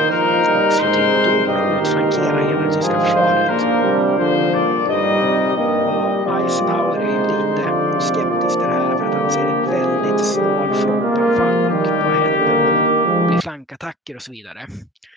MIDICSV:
0, 0, Header, 1, 5, 480
1, 0, Start_track
1, 0, Tempo, 681044
1, 1035, Time_signature, 3, 2, 24, 8
1, 9451, End_track
2, 0, Start_track
2, 0, Title_t, "Trumpet"
2, 0, Program_c, 0, 56
2, 0, Note_on_c, 0, 72, 77
2, 77, Note_off_c, 0, 72, 0
2, 81, Note_on_c, 0, 70, 80
2, 559, Note_on_c, 0, 72, 87
2, 570, Note_off_c, 0, 70, 0
2, 1036, Note_off_c, 0, 72, 0
2, 1039, Note_on_c, 0, 75, 66
2, 1271, Note_off_c, 0, 75, 0
2, 1276, Note_on_c, 0, 70, 66
2, 1973, Note_off_c, 0, 70, 0
2, 1990, Note_on_c, 0, 68, 73
2, 2221, Note_off_c, 0, 68, 0
2, 2225, Note_on_c, 0, 72, 69
2, 2464, Note_on_c, 0, 70, 73
2, 2474, Note_off_c, 0, 72, 0
2, 2778, Note_off_c, 0, 70, 0
2, 2952, Note_on_c, 0, 72, 72
2, 3201, Note_on_c, 0, 74, 67
2, 3212, Note_off_c, 0, 72, 0
2, 3442, Note_off_c, 0, 74, 0
2, 3448, Note_on_c, 0, 75, 76
2, 3920, Note_off_c, 0, 75, 0
2, 3928, Note_on_c, 0, 75, 62
2, 4387, Note_off_c, 0, 75, 0
2, 4415, Note_on_c, 0, 74, 59
2, 4886, Note_off_c, 0, 74, 0
2, 4904, Note_on_c, 0, 72, 60
2, 5371, Note_off_c, 0, 72, 0
2, 5381, Note_on_c, 0, 74, 63
2, 5850, Note_off_c, 0, 74, 0
2, 5859, Note_on_c, 0, 74, 61
2, 6328, Note_off_c, 0, 74, 0
2, 6337, Note_on_c, 0, 67, 63
2, 6803, Note_off_c, 0, 67, 0
2, 6817, Note_on_c, 0, 68, 64
2, 7279, Note_off_c, 0, 68, 0
2, 7286, Note_on_c, 0, 67, 62
2, 7644, Note_off_c, 0, 67, 0
2, 7764, Note_on_c, 0, 65, 74
2, 8232, Note_off_c, 0, 65, 0
2, 8243, Note_on_c, 0, 67, 78
2, 9451, Note_off_c, 0, 67, 0
2, 9451, End_track
3, 0, Start_track
3, 0, Title_t, "Flugelhorn"
3, 0, Program_c, 1, 56
3, 0, Note_on_c, 1, 63, 76
3, 1007, Note_off_c, 1, 63, 0
3, 1040, Note_on_c, 1, 67, 75
3, 1504, Note_off_c, 1, 67, 0
3, 1520, Note_on_c, 1, 67, 68
3, 1870, Note_off_c, 1, 67, 0
3, 1990, Note_on_c, 1, 65, 69
3, 2455, Note_off_c, 1, 65, 0
3, 2462, Note_on_c, 1, 62, 79
3, 3225, Note_off_c, 1, 62, 0
3, 3437, Note_on_c, 1, 63, 68
3, 3896, Note_off_c, 1, 63, 0
3, 3923, Note_on_c, 1, 67, 63
3, 4384, Note_off_c, 1, 67, 0
3, 4414, Note_on_c, 1, 65, 59
3, 4886, Note_off_c, 1, 65, 0
3, 4898, Note_on_c, 1, 63, 60
3, 5368, Note_off_c, 1, 63, 0
3, 5376, Note_on_c, 1, 65, 63
3, 5847, Note_off_c, 1, 65, 0
3, 5855, Note_on_c, 1, 62, 59
3, 6326, Note_off_c, 1, 62, 0
3, 6338, Note_on_c, 1, 58, 62
3, 6803, Note_off_c, 1, 58, 0
3, 9451, End_track
4, 0, Start_track
4, 0, Title_t, "Trombone"
4, 0, Program_c, 2, 57
4, 0, Note_on_c, 2, 51, 67
4, 75, Note_on_c, 2, 53, 66
4, 86, Note_off_c, 2, 51, 0
4, 317, Note_off_c, 2, 53, 0
4, 324, Note_on_c, 2, 55, 70
4, 556, Note_off_c, 2, 55, 0
4, 562, Note_on_c, 2, 56, 70
4, 1028, Note_off_c, 2, 56, 0
4, 1034, Note_on_c, 2, 55, 60
4, 1268, Note_off_c, 2, 55, 0
4, 1275, Note_on_c, 2, 51, 86
4, 1508, Note_off_c, 2, 51, 0
4, 1512, Note_on_c, 2, 50, 85
4, 1745, Note_off_c, 2, 50, 0
4, 1750, Note_on_c, 2, 51, 82
4, 1994, Note_on_c, 2, 53, 85
4, 2004, Note_off_c, 2, 51, 0
4, 2347, Note_off_c, 2, 53, 0
4, 2466, Note_on_c, 2, 58, 86
4, 2701, Note_off_c, 2, 58, 0
4, 2706, Note_on_c, 2, 55, 86
4, 2945, Note_off_c, 2, 55, 0
4, 2950, Note_on_c, 2, 53, 85
4, 3262, Note_off_c, 2, 53, 0
4, 3445, Note_on_c, 2, 55, 83
4, 3900, Note_off_c, 2, 55, 0
4, 3925, Note_on_c, 2, 58, 65
4, 4166, Note_on_c, 2, 55, 65
4, 4176, Note_off_c, 2, 58, 0
4, 4403, Note_off_c, 2, 55, 0
4, 4407, Note_on_c, 2, 53, 69
4, 4643, Note_off_c, 2, 53, 0
4, 4647, Note_on_c, 2, 55, 65
4, 4884, Note_off_c, 2, 55, 0
4, 4888, Note_on_c, 2, 56, 69
4, 5363, Note_off_c, 2, 56, 0
4, 5373, Note_on_c, 2, 53, 60
4, 5845, Note_off_c, 2, 53, 0
4, 5851, Note_on_c, 2, 53, 64
4, 6324, Note_off_c, 2, 53, 0
4, 6335, Note_on_c, 2, 55, 60
4, 6563, Note_off_c, 2, 55, 0
4, 6567, Note_on_c, 2, 58, 60
4, 6803, Note_off_c, 2, 58, 0
4, 6814, Note_on_c, 2, 53, 65
4, 7045, Note_off_c, 2, 53, 0
4, 7051, Note_on_c, 2, 56, 71
4, 7283, Note_off_c, 2, 56, 0
4, 7290, Note_on_c, 2, 55, 77
4, 7521, Note_off_c, 2, 55, 0
4, 7532, Note_on_c, 2, 56, 79
4, 7762, Note_off_c, 2, 56, 0
4, 7767, Note_on_c, 2, 58, 86
4, 8234, Note_off_c, 2, 58, 0
4, 8248, Note_on_c, 2, 55, 69
4, 8550, Note_off_c, 2, 55, 0
4, 8723, Note_on_c, 2, 58, 81
4, 9171, Note_off_c, 2, 58, 0
4, 9204, Note_on_c, 2, 56, 69
4, 9432, Note_off_c, 2, 56, 0
4, 9451, End_track
5, 0, Start_track
5, 0, Title_t, "Euphonium"
5, 0, Program_c, 3, 58
5, 74, Note_on_c, 3, 46, 65
5, 546, Note_off_c, 3, 46, 0
5, 554, Note_on_c, 3, 44, 62
5, 788, Note_off_c, 3, 44, 0
5, 792, Note_on_c, 3, 48, 62
5, 1024, Note_off_c, 3, 48, 0
5, 1029, Note_on_c, 3, 43, 74
5, 1265, Note_off_c, 3, 43, 0
5, 1273, Note_on_c, 3, 46, 65
5, 1507, Note_off_c, 3, 46, 0
5, 1511, Note_on_c, 3, 46, 70
5, 1744, Note_off_c, 3, 46, 0
5, 1747, Note_on_c, 3, 43, 66
5, 1981, Note_off_c, 3, 43, 0
5, 1985, Note_on_c, 3, 44, 70
5, 2218, Note_off_c, 3, 44, 0
5, 2227, Note_on_c, 3, 44, 68
5, 2460, Note_off_c, 3, 44, 0
5, 2464, Note_on_c, 3, 46, 74
5, 2700, Note_off_c, 3, 46, 0
5, 2710, Note_on_c, 3, 48, 65
5, 2947, Note_off_c, 3, 48, 0
5, 2951, Note_on_c, 3, 50, 73
5, 3190, Note_off_c, 3, 50, 0
5, 3194, Note_on_c, 3, 46, 68
5, 3433, Note_off_c, 3, 46, 0
5, 3437, Note_on_c, 3, 43, 67
5, 3669, Note_off_c, 3, 43, 0
5, 3674, Note_on_c, 3, 48, 66
5, 3916, Note_off_c, 3, 48, 0
5, 3919, Note_on_c, 3, 43, 61
5, 4150, Note_off_c, 3, 43, 0
5, 4162, Note_on_c, 3, 46, 48
5, 4404, Note_off_c, 3, 46, 0
5, 4410, Note_on_c, 3, 48, 60
5, 4648, Note_off_c, 3, 48, 0
5, 4653, Note_on_c, 3, 46, 58
5, 4887, Note_off_c, 3, 46, 0
5, 4891, Note_on_c, 3, 48, 58
5, 5136, Note_on_c, 3, 50, 55
5, 5147, Note_off_c, 3, 48, 0
5, 5370, Note_off_c, 3, 50, 0
5, 5374, Note_on_c, 3, 50, 73
5, 5619, Note_on_c, 3, 48, 63
5, 5629, Note_off_c, 3, 50, 0
5, 5856, Note_on_c, 3, 46, 67
5, 5866, Note_off_c, 3, 48, 0
5, 6092, Note_off_c, 3, 46, 0
5, 6096, Note_on_c, 3, 48, 72
5, 6331, Note_off_c, 3, 48, 0
5, 6337, Note_on_c, 3, 50, 75
5, 6688, Note_off_c, 3, 50, 0
5, 6808, Note_on_c, 3, 48, 69
5, 7042, Note_off_c, 3, 48, 0
5, 7046, Note_on_c, 3, 48, 64
5, 7280, Note_off_c, 3, 48, 0
5, 7290, Note_on_c, 3, 50, 64
5, 7516, Note_off_c, 3, 50, 0
5, 7520, Note_on_c, 3, 48, 68
5, 7755, Note_off_c, 3, 48, 0
5, 7761, Note_on_c, 3, 46, 64
5, 7996, Note_off_c, 3, 46, 0
5, 8004, Note_on_c, 3, 53, 64
5, 8238, Note_off_c, 3, 53, 0
5, 8243, Note_on_c, 3, 51, 81
5, 8477, Note_off_c, 3, 51, 0
5, 8484, Note_on_c, 3, 51, 79
5, 8716, Note_off_c, 3, 51, 0
5, 8722, Note_on_c, 3, 50, 78
5, 8954, Note_off_c, 3, 50, 0
5, 8961, Note_on_c, 3, 51, 79
5, 9194, Note_off_c, 3, 51, 0
5, 9198, Note_on_c, 3, 53, 86
5, 9451, Note_off_c, 3, 53, 0
5, 9451, End_track
0, 0, End_of_file